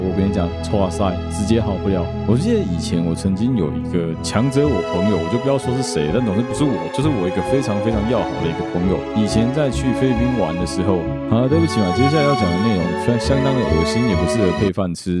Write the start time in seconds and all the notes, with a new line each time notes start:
0.04 E1 E2 B3 G#4 E5
1.09 G#3
2.68 A3
3.19 B3
4.17 E2 B3 G#4 E5 B5
4.65 E2 B3 G#4
5.12 E2 B3 G#4
5.61 E2 B3 G#4 A4 F#5
6.08 G#1 C4 F#4 G#4 C5 G#5
6.54 G#1 C4 F#4 C#5 A5
7.01 G#1 C4 F#4 C5 G#5
7.48 G#1 C4 D#4 F#4
7.91 C#2 C#4 E4 A4 F#5
8.38 C#2 C#4 E4
8.83 C#2 C#4 E4 G#4 E5
9.29 C#2 C#4 E4 F#4
9.71 C#2 C#4 E4 C#5 G#5
10.16 C#2 C#4 D#4 E4
10.60 C#2 C#4 E4
11.04 C#2 C#4 E4
11.49 F#2 A3 F#4 A4 F#5 C#6
11.94 F#2 A3 F#4
12.38 F#2 A3 F#4 A4
12.81 F#2 A3 F#4 A4 C#5 A5
13.24 D#2 A3 F#4 D#5 B5
13.67 D#2 A3 F#4 E5 C#6
14.12 D#2 A3 F#4 D#5 B5
14.57 D#2 A3 F#4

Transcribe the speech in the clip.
我跟你讲，哇塞，直接好不了。我记得以前我曾经有一个强者，我朋友，我就不要说是谁，但总之不是我，就是我一个非常非常要好的一个朋友。以前在去菲律宾玩的时候。好了，对不起嘛，接下来要讲的内容非常相当的恶心，也不适合配饭吃。